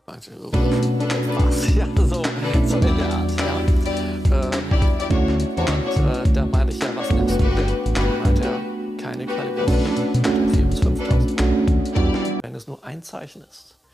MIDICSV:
0, 0, Header, 1, 5, 480
1, 0, Start_track
1, 0, Key_signature, 2, "minor"
1, 0, Tempo, 571429
1, 451, Time_signature, 4, 2, 24, 8
1, 10417, End_track
2, 0, Start_track
2, 0, Title_t, "String section"
2, 0, Program_c, 0, 48
2, 450, Note_on_c, 0, 62, 83
2, 451, Note_on_c, 0, 69, 80
2, 454, Note_on_c, 0, 71, 93
2, 587, Note_off_c, 0, 62, 0
2, 588, Note_off_c, 0, 69, 0
2, 589, Note_off_c, 0, 71, 0
2, 839, Note_on_c, 0, 62, 72
2, 842, Note_on_c, 0, 69, 67
2, 844, Note_on_c, 0, 71, 80
2, 923, Note_off_c, 0, 62, 0
2, 925, Note_off_c, 0, 69, 0
2, 925, Note_off_c, 0, 71, 0
2, 1077, Note_on_c, 0, 62, 75
2, 1080, Note_on_c, 0, 69, 59
2, 1083, Note_on_c, 0, 71, 77
2, 1162, Note_off_c, 0, 62, 0
2, 1164, Note_off_c, 0, 69, 0
2, 1165, Note_off_c, 0, 71, 0
2, 2037, Note_on_c, 0, 62, 67
2, 2040, Note_on_c, 0, 69, 67
2, 2044, Note_on_c, 0, 71, 84
2, 2122, Note_off_c, 0, 62, 0
2, 2124, Note_off_c, 0, 69, 0
2, 2125, Note_off_c, 0, 71, 0
2, 2277, Note_on_c, 0, 62, 67
2, 2280, Note_on_c, 0, 69, 60
2, 2282, Note_on_c, 0, 71, 73
2, 2362, Note_off_c, 0, 62, 0
2, 2364, Note_off_c, 0, 69, 0
2, 2365, Note_off_c, 0, 71, 0
2, 2370, Note_on_c, 0, 64, 88
2, 2372, Note_on_c, 0, 67, 79
2, 2375, Note_on_c, 0, 74, 87
2, 2596, Note_off_c, 0, 64, 0
2, 2597, Note_off_c, 0, 67, 0
2, 2598, Note_off_c, 0, 74, 0
2, 2850, Note_on_c, 0, 64, 76
2, 2853, Note_on_c, 0, 67, 72
2, 2855, Note_on_c, 0, 74, 81
2, 2987, Note_off_c, 0, 64, 0
2, 2989, Note_off_c, 0, 67, 0
2, 2990, Note_off_c, 0, 74, 0
2, 3239, Note_on_c, 0, 64, 67
2, 3241, Note_on_c, 0, 67, 68
2, 3244, Note_on_c, 0, 74, 77
2, 3323, Note_off_c, 0, 64, 0
2, 3324, Note_off_c, 0, 67, 0
2, 3326, Note_off_c, 0, 74, 0
2, 3957, Note_on_c, 0, 64, 77
2, 3959, Note_on_c, 0, 67, 68
2, 3963, Note_on_c, 0, 74, 82
2, 4042, Note_off_c, 0, 64, 0
2, 4043, Note_off_c, 0, 67, 0
2, 4045, Note_off_c, 0, 74, 0
2, 4196, Note_on_c, 0, 64, 67
2, 4199, Note_on_c, 0, 67, 64
2, 4201, Note_on_c, 0, 74, 79
2, 4281, Note_off_c, 0, 64, 0
2, 4283, Note_off_c, 0, 67, 0
2, 4284, Note_off_c, 0, 74, 0
2, 4290, Note_on_c, 0, 62, 86
2, 4292, Note_on_c, 0, 66, 76
2, 4294, Note_on_c, 0, 73, 96
2, 4427, Note_off_c, 0, 62, 0
2, 4428, Note_off_c, 0, 66, 0
2, 4429, Note_off_c, 0, 73, 0
2, 4678, Note_on_c, 0, 62, 73
2, 4680, Note_on_c, 0, 66, 70
2, 4683, Note_on_c, 0, 73, 84
2, 4762, Note_off_c, 0, 62, 0
2, 4763, Note_off_c, 0, 66, 0
2, 4765, Note_off_c, 0, 73, 0
2, 4918, Note_on_c, 0, 62, 73
2, 4920, Note_on_c, 0, 66, 69
2, 4922, Note_on_c, 0, 73, 81
2, 5002, Note_off_c, 0, 62, 0
2, 5004, Note_off_c, 0, 66, 0
2, 5005, Note_off_c, 0, 73, 0
2, 5877, Note_on_c, 0, 62, 70
2, 5878, Note_on_c, 0, 66, 62
2, 5880, Note_on_c, 0, 73, 81
2, 5962, Note_off_c, 0, 62, 0
2, 5963, Note_off_c, 0, 66, 0
2, 5963, Note_off_c, 0, 73, 0
2, 6116, Note_on_c, 0, 66, 75
2, 6118, Note_on_c, 0, 67, 64
2, 6120, Note_on_c, 0, 71, 74
2, 6197, Note_off_c, 0, 66, 0
2, 6200, Note_off_c, 0, 67, 0
2, 6204, Note_off_c, 0, 71, 0
2, 6207, Note_on_c, 0, 66, 87
2, 6210, Note_on_c, 0, 67, 87
2, 6212, Note_on_c, 0, 71, 99
2, 6435, Note_off_c, 0, 66, 0
2, 6436, Note_off_c, 0, 67, 0
2, 6437, Note_off_c, 0, 71, 0
2, 6689, Note_on_c, 0, 66, 73
2, 6691, Note_on_c, 0, 67, 69
2, 6693, Note_on_c, 0, 71, 85
2, 6827, Note_off_c, 0, 66, 0
2, 6828, Note_off_c, 0, 67, 0
2, 6829, Note_off_c, 0, 71, 0
2, 7078, Note_on_c, 0, 66, 74
2, 7080, Note_on_c, 0, 67, 66
2, 7082, Note_on_c, 0, 71, 74
2, 7162, Note_off_c, 0, 66, 0
2, 7164, Note_off_c, 0, 67, 0
2, 7165, Note_off_c, 0, 71, 0
2, 7795, Note_on_c, 0, 66, 77
2, 7798, Note_on_c, 0, 67, 61
2, 7801, Note_on_c, 0, 71, 74
2, 7881, Note_off_c, 0, 66, 0
2, 7883, Note_off_c, 0, 67, 0
2, 7884, Note_off_c, 0, 71, 0
2, 8036, Note_on_c, 0, 66, 65
2, 8039, Note_on_c, 0, 67, 62
2, 8042, Note_on_c, 0, 71, 78
2, 8122, Note_off_c, 0, 66, 0
2, 8122, Note_off_c, 0, 71, 0
2, 8123, Note_off_c, 0, 67, 0
2, 8128, Note_on_c, 0, 62, 87
2, 8130, Note_on_c, 0, 69, 76
2, 8132, Note_on_c, 0, 71, 101
2, 8355, Note_off_c, 0, 62, 0
2, 8356, Note_off_c, 0, 69, 0
2, 8357, Note_off_c, 0, 71, 0
2, 9235, Note_on_c, 0, 62, 73
2, 9239, Note_on_c, 0, 69, 70
2, 9241, Note_on_c, 0, 71, 80
2, 9321, Note_off_c, 0, 62, 0
2, 9323, Note_off_c, 0, 69, 0
2, 9324, Note_off_c, 0, 71, 0
2, 10047, Note_on_c, 0, 64, 82
2, 10048, Note_on_c, 0, 67, 77
2, 10051, Note_on_c, 0, 74, 98
2, 10274, Note_off_c, 0, 64, 0
2, 10275, Note_off_c, 0, 67, 0
2, 10277, Note_off_c, 0, 74, 0
2, 10417, End_track
3, 0, Start_track
3, 0, Title_t, "FM electric piano"
3, 0, Program_c, 1, 5
3, 443, Note_on_c, 1, 47, 72
3, 448, Note_on_c, 1, 57, 66
3, 453, Note_on_c, 1, 61, 61
3, 459, Note_on_c, 1, 62, 64
3, 464, Note_on_c, 1, 66, 83
3, 622, Control_c, 1, 64, 127
3, 2094, Note_off_c, 1, 47, 0
3, 2096, Note_off_c, 1, 57, 0
3, 2098, Note_off_c, 1, 61, 0
3, 2101, Note_off_c, 1, 62, 0
3, 2104, Note_off_c, 1, 66, 0
3, 2128, Note_on_c, 1, 47, 52
3, 2129, Note_on_c, 1, 57, 47
3, 2134, Note_on_c, 1, 61, 50
3, 2137, Note_on_c, 1, 62, 48
3, 2138, Note_on_c, 1, 64, 61
3, 2363, Note_on_c, 1, 40, 71
3, 2366, Note_off_c, 1, 62, 0
3, 2367, Note_on_c, 1, 55, 70
3, 2370, Note_off_c, 1, 47, 0
3, 2370, Note_off_c, 1, 57, 0
3, 2373, Note_off_c, 1, 61, 0
3, 2374, Note_on_c, 1, 59, 62
3, 2375, Note_off_c, 1, 64, 0
3, 2377, Note_on_c, 1, 62, 65
3, 2381, Control_c, 1, 64, 0
3, 2383, Note_on_c, 1, 66, 74
3, 2513, Control_c, 1, 64, 127
3, 4253, Note_off_c, 1, 40, 0
3, 4256, Note_off_c, 1, 55, 0
3, 4259, Note_off_c, 1, 59, 0
3, 4260, Note_off_c, 1, 62, 0
3, 4263, Note_off_c, 1, 66, 0
3, 4282, Note_on_c, 1, 57, 69
3, 4288, Note_on_c, 1, 61, 68
3, 4295, Note_on_c, 1, 64, 62
3, 4301, Control_c, 1, 64, 0
3, 4303, Note_on_c, 1, 66, 80
3, 4451, Control_c, 1, 64, 127
3, 5933, Note_off_c, 1, 57, 0
3, 5936, Note_off_c, 1, 61, 0
3, 5940, Note_off_c, 1, 64, 0
3, 5943, Note_off_c, 1, 66, 0
3, 5963, Note_on_c, 1, 57, 72
3, 5970, Note_on_c, 1, 59, 71
3, 5976, Note_on_c, 1, 62, 63
3, 5982, Control_c, 1, 64, 0
3, 5983, Note_on_c, 1, 65, 66
3, 6038, Note_on_c, 1, 66, 79
3, 6045, Note_off_c, 1, 65, 0
3, 6108, Control_c, 1, 64, 127
3, 7854, Note_off_c, 1, 57, 0
3, 7857, Note_off_c, 1, 59, 0
3, 7860, Note_off_c, 1, 62, 0
3, 7891, Note_off_c, 1, 66, 0
3, 8125, Note_on_c, 1, 57, 76
3, 8127, Note_on_c, 1, 61, 73
3, 8131, Note_on_c, 1, 62, 73
3, 8135, Note_on_c, 1, 66, 82
3, 8141, Control_c, 1, 64, 0
3, 8305, Control_c, 1, 64, 127
3, 8522, Note_off_c, 1, 57, 0
3, 8523, Note_off_c, 1, 61, 0
3, 8524, Note_off_c, 1, 62, 0
3, 8526, Note_off_c, 1, 66, 0
3, 8609, Note_on_c, 1, 57, 89
3, 8610, Note_on_c, 1, 61, 75
3, 8615, Note_on_c, 1, 62, 75
3, 8620, Note_on_c, 1, 66, 90
3, 9344, Note_off_c, 1, 57, 0
3, 9345, Note_off_c, 1, 61, 0
3, 9347, Note_off_c, 1, 62, 0
3, 9349, Note_off_c, 1, 66, 0
3, 9569, Note_on_c, 1, 57, 94
3, 9572, Note_on_c, 1, 61, 81
3, 9575, Note_on_c, 1, 62, 78
3, 9578, Note_on_c, 1, 66, 95
3, 9963, Note_off_c, 1, 57, 0
3, 9965, Note_off_c, 1, 61, 0
3, 9966, Note_off_c, 1, 62, 0
3, 9968, Note_off_c, 1, 66, 0
3, 10045, Note_on_c, 1, 55, 87
3, 10049, Note_on_c, 1, 59, 80
3, 10052, Note_on_c, 1, 62, 88
3, 10054, Note_on_c, 1, 66, 95
3, 10064, Control_c, 1, 64, 0
3, 10218, Control_c, 1, 64, 127
3, 10417, Note_off_c, 1, 55, 0
3, 10417, Note_off_c, 1, 59, 0
3, 10417, Note_off_c, 1, 62, 0
3, 10417, Note_off_c, 1, 66, 0
3, 10417, End_track
4, 0, Start_track
4, 0, Title_t, "Analog synth bass"
4, 0, Program_c, 2, 38
4, 4291, Note_on_c, 2, 38, 94
4, 4575, Note_off_c, 2, 38, 0
4, 4680, Note_on_c, 2, 40, 84
4, 4747, Note_off_c, 2, 40, 0
4, 4771, Note_on_c, 2, 38, 91
4, 4880, Note_off_c, 2, 38, 0
4, 5011, Note_on_c, 2, 50, 100
4, 5120, Note_off_c, 2, 50, 0
4, 5253, Note_on_c, 2, 38, 88
4, 5427, Note_off_c, 2, 38, 0
4, 5970, Note_on_c, 2, 31, 111
4, 6079, Note_off_c, 2, 31, 0
4, 6119, Note_on_c, 2, 30, 75
4, 6186, Note_off_c, 2, 30, 0
4, 6211, Note_on_c, 2, 31, 97
4, 6496, Note_off_c, 2, 31, 0
4, 6600, Note_on_c, 2, 33, 86
4, 6667, Note_off_c, 2, 33, 0
4, 6693, Note_on_c, 2, 31, 99
4, 6801, Note_off_c, 2, 31, 0
4, 6931, Note_on_c, 2, 43, 96
4, 7040, Note_off_c, 2, 43, 0
4, 8131, Note_on_c, 2, 35, 104
4, 8240, Note_off_c, 2, 35, 0
4, 8373, Note_on_c, 2, 47, 48
4, 8432, Note_off_c, 2, 47, 0
4, 8521, Note_on_c, 2, 47, 94
4, 8587, Note_off_c, 2, 47, 0
4, 8760, Note_on_c, 2, 30, 44
4, 8797, Note_off_c, 2, 30, 0
4, 8851, Note_on_c, 2, 30, 91
4, 9027, Note_off_c, 2, 30, 0
4, 9092, Note_on_c, 2, 35, 96
4, 9201, Note_off_c, 2, 35, 0
4, 9331, Note_on_c, 2, 47, 95
4, 9440, Note_off_c, 2, 47, 0
4, 9571, Note_on_c, 2, 35, 97
4, 9680, Note_off_c, 2, 35, 0
4, 9809, Note_on_c, 2, 39, 87
4, 9918, Note_off_c, 2, 39, 0
4, 10050, Note_on_c, 2, 40, 101
4, 10159, Note_off_c, 2, 40, 0
4, 10292, Note_on_c, 2, 52, 48
4, 10351, Note_off_c, 2, 52, 0
4, 10417, End_track
5, 0, Start_track
5, 0, Title_t, "Drums"
5, 453, Note_on_c, 9, 36, 98
5, 453, Note_on_c, 9, 42, 64
5, 537, Note_off_c, 9, 36, 0
5, 537, Note_off_c, 9, 42, 0
5, 602, Note_on_c, 9, 38, 58
5, 686, Note_off_c, 9, 38, 0
5, 694, Note_on_c, 9, 42, 70
5, 778, Note_off_c, 9, 42, 0
5, 844, Note_on_c, 9, 42, 45
5, 927, Note_on_c, 9, 39, 83
5, 928, Note_off_c, 9, 42, 0
5, 933, Note_on_c, 9, 38, 104
5, 933, Note_on_c, 9, 42, 74
5, 1011, Note_off_c, 9, 39, 0
5, 1017, Note_off_c, 9, 38, 0
5, 1017, Note_off_c, 9, 42, 0
5, 1172, Note_on_c, 9, 36, 86
5, 1174, Note_on_c, 9, 42, 67
5, 1256, Note_off_c, 9, 36, 0
5, 1258, Note_off_c, 9, 42, 0
5, 1320, Note_on_c, 9, 42, 51
5, 1404, Note_off_c, 9, 42, 0
5, 1413, Note_on_c, 9, 36, 85
5, 1414, Note_on_c, 9, 42, 69
5, 1497, Note_off_c, 9, 36, 0
5, 1498, Note_off_c, 9, 42, 0
5, 1652, Note_on_c, 9, 36, 80
5, 1653, Note_on_c, 9, 42, 56
5, 1736, Note_off_c, 9, 36, 0
5, 1737, Note_off_c, 9, 42, 0
5, 1798, Note_on_c, 9, 42, 51
5, 1882, Note_off_c, 9, 42, 0
5, 1885, Note_on_c, 9, 39, 91
5, 1891, Note_on_c, 9, 38, 110
5, 1892, Note_on_c, 9, 42, 84
5, 1969, Note_off_c, 9, 39, 0
5, 1975, Note_off_c, 9, 38, 0
5, 1976, Note_off_c, 9, 42, 0
5, 2130, Note_on_c, 9, 36, 74
5, 2132, Note_on_c, 9, 42, 65
5, 2214, Note_off_c, 9, 36, 0
5, 2216, Note_off_c, 9, 42, 0
5, 2281, Note_on_c, 9, 42, 51
5, 2365, Note_off_c, 9, 42, 0
5, 2370, Note_on_c, 9, 42, 61
5, 2371, Note_on_c, 9, 36, 97
5, 2454, Note_off_c, 9, 42, 0
5, 2455, Note_off_c, 9, 36, 0
5, 2520, Note_on_c, 9, 38, 60
5, 2604, Note_off_c, 9, 38, 0
5, 2613, Note_on_c, 9, 42, 68
5, 2697, Note_off_c, 9, 42, 0
5, 2761, Note_on_c, 9, 42, 46
5, 2844, Note_on_c, 9, 39, 88
5, 2845, Note_off_c, 9, 42, 0
5, 2850, Note_on_c, 9, 38, 107
5, 2851, Note_on_c, 9, 42, 69
5, 2928, Note_off_c, 9, 39, 0
5, 2934, Note_off_c, 9, 38, 0
5, 2935, Note_off_c, 9, 42, 0
5, 3090, Note_on_c, 9, 36, 91
5, 3092, Note_on_c, 9, 42, 69
5, 3174, Note_off_c, 9, 36, 0
5, 3176, Note_off_c, 9, 42, 0
5, 3239, Note_on_c, 9, 42, 53
5, 3323, Note_off_c, 9, 42, 0
5, 3333, Note_on_c, 9, 42, 63
5, 3417, Note_off_c, 9, 42, 0
5, 3571, Note_on_c, 9, 36, 88
5, 3573, Note_on_c, 9, 42, 65
5, 3655, Note_off_c, 9, 36, 0
5, 3657, Note_off_c, 9, 42, 0
5, 3718, Note_on_c, 9, 42, 53
5, 3802, Note_off_c, 9, 42, 0
5, 3804, Note_on_c, 9, 39, 87
5, 3810, Note_on_c, 9, 38, 107
5, 3811, Note_on_c, 9, 42, 86
5, 3888, Note_off_c, 9, 39, 0
5, 3894, Note_off_c, 9, 38, 0
5, 3895, Note_off_c, 9, 42, 0
5, 3959, Note_on_c, 9, 36, 85
5, 4043, Note_off_c, 9, 36, 0
5, 4048, Note_on_c, 9, 36, 75
5, 4050, Note_on_c, 9, 42, 66
5, 4132, Note_off_c, 9, 36, 0
5, 4134, Note_off_c, 9, 42, 0
5, 4199, Note_on_c, 9, 42, 53
5, 4283, Note_off_c, 9, 42, 0
5, 4289, Note_on_c, 9, 42, 61
5, 4290, Note_on_c, 9, 36, 104
5, 4373, Note_off_c, 9, 42, 0
5, 4374, Note_off_c, 9, 36, 0
5, 4438, Note_on_c, 9, 38, 58
5, 4522, Note_off_c, 9, 38, 0
5, 4533, Note_on_c, 9, 42, 68
5, 4617, Note_off_c, 9, 42, 0
5, 4682, Note_on_c, 9, 42, 45
5, 4766, Note_off_c, 9, 42, 0
5, 4766, Note_on_c, 9, 39, 84
5, 4772, Note_on_c, 9, 38, 108
5, 4772, Note_on_c, 9, 42, 74
5, 4850, Note_off_c, 9, 39, 0
5, 4856, Note_off_c, 9, 38, 0
5, 4856, Note_off_c, 9, 42, 0
5, 5010, Note_on_c, 9, 36, 85
5, 5013, Note_on_c, 9, 42, 71
5, 5094, Note_off_c, 9, 36, 0
5, 5097, Note_off_c, 9, 42, 0
5, 5160, Note_on_c, 9, 42, 51
5, 5244, Note_off_c, 9, 42, 0
5, 5252, Note_on_c, 9, 36, 86
5, 5253, Note_on_c, 9, 42, 67
5, 5336, Note_off_c, 9, 36, 0
5, 5337, Note_off_c, 9, 42, 0
5, 5491, Note_on_c, 9, 36, 86
5, 5493, Note_on_c, 9, 42, 64
5, 5575, Note_off_c, 9, 36, 0
5, 5577, Note_off_c, 9, 42, 0
5, 5637, Note_on_c, 9, 42, 52
5, 5721, Note_off_c, 9, 42, 0
5, 5723, Note_on_c, 9, 39, 80
5, 5729, Note_on_c, 9, 38, 111
5, 5729, Note_on_c, 9, 42, 89
5, 5807, Note_off_c, 9, 39, 0
5, 5813, Note_off_c, 9, 38, 0
5, 5813, Note_off_c, 9, 42, 0
5, 5968, Note_on_c, 9, 36, 76
5, 5969, Note_on_c, 9, 42, 64
5, 6052, Note_off_c, 9, 36, 0
5, 6053, Note_off_c, 9, 42, 0
5, 6120, Note_on_c, 9, 42, 52
5, 6204, Note_off_c, 9, 42, 0
5, 6211, Note_on_c, 9, 36, 102
5, 6211, Note_on_c, 9, 42, 60
5, 6295, Note_off_c, 9, 36, 0
5, 6295, Note_off_c, 9, 42, 0
5, 6361, Note_on_c, 9, 38, 64
5, 6445, Note_off_c, 9, 38, 0
5, 6452, Note_on_c, 9, 42, 66
5, 6536, Note_off_c, 9, 42, 0
5, 6602, Note_on_c, 9, 42, 46
5, 6685, Note_on_c, 9, 39, 85
5, 6686, Note_off_c, 9, 42, 0
5, 6691, Note_on_c, 9, 38, 108
5, 6691, Note_on_c, 9, 42, 74
5, 6769, Note_off_c, 9, 39, 0
5, 6775, Note_off_c, 9, 38, 0
5, 6775, Note_off_c, 9, 42, 0
5, 6930, Note_on_c, 9, 36, 89
5, 6931, Note_on_c, 9, 42, 74
5, 7014, Note_off_c, 9, 36, 0
5, 7015, Note_off_c, 9, 42, 0
5, 7079, Note_on_c, 9, 42, 57
5, 7163, Note_off_c, 9, 42, 0
5, 8129, Note_on_c, 9, 42, 63
5, 8129, Note_on_c, 9, 49, 87
5, 8130, Note_on_c, 9, 36, 109
5, 8213, Note_off_c, 9, 42, 0
5, 8213, Note_off_c, 9, 49, 0
5, 8214, Note_off_c, 9, 36, 0
5, 8279, Note_on_c, 9, 38, 67
5, 8363, Note_off_c, 9, 38, 0
5, 8371, Note_on_c, 9, 42, 72
5, 8455, Note_off_c, 9, 42, 0
5, 8521, Note_on_c, 9, 42, 52
5, 8605, Note_off_c, 9, 42, 0
5, 8605, Note_on_c, 9, 39, 87
5, 8611, Note_on_c, 9, 38, 116
5, 8612, Note_on_c, 9, 42, 77
5, 8689, Note_off_c, 9, 39, 0
5, 8695, Note_off_c, 9, 38, 0
5, 8696, Note_off_c, 9, 42, 0
5, 8850, Note_on_c, 9, 36, 86
5, 8852, Note_on_c, 9, 42, 75
5, 8934, Note_off_c, 9, 36, 0
5, 8936, Note_off_c, 9, 42, 0
5, 9001, Note_on_c, 9, 42, 54
5, 9085, Note_off_c, 9, 42, 0
5, 9091, Note_on_c, 9, 36, 83
5, 9092, Note_on_c, 9, 42, 62
5, 9175, Note_off_c, 9, 36, 0
5, 9176, Note_off_c, 9, 42, 0
5, 9330, Note_on_c, 9, 36, 86
5, 9331, Note_on_c, 9, 42, 65
5, 9414, Note_off_c, 9, 36, 0
5, 9415, Note_off_c, 9, 42, 0
5, 9477, Note_on_c, 9, 42, 53
5, 9561, Note_off_c, 9, 42, 0
5, 9563, Note_on_c, 9, 39, 87
5, 9569, Note_on_c, 9, 38, 109
5, 9569, Note_on_c, 9, 42, 89
5, 9647, Note_off_c, 9, 39, 0
5, 9653, Note_off_c, 9, 38, 0
5, 9653, Note_off_c, 9, 42, 0
5, 9808, Note_on_c, 9, 36, 82
5, 9809, Note_on_c, 9, 42, 69
5, 9892, Note_off_c, 9, 36, 0
5, 9893, Note_off_c, 9, 42, 0
5, 9958, Note_on_c, 9, 42, 52
5, 10042, Note_off_c, 9, 42, 0
5, 10050, Note_on_c, 9, 36, 100
5, 10050, Note_on_c, 9, 42, 58
5, 10134, Note_off_c, 9, 36, 0
5, 10134, Note_off_c, 9, 42, 0
5, 10199, Note_on_c, 9, 38, 65
5, 10283, Note_off_c, 9, 38, 0
5, 10291, Note_on_c, 9, 42, 71
5, 10375, Note_off_c, 9, 42, 0
5, 10417, End_track
0, 0, End_of_file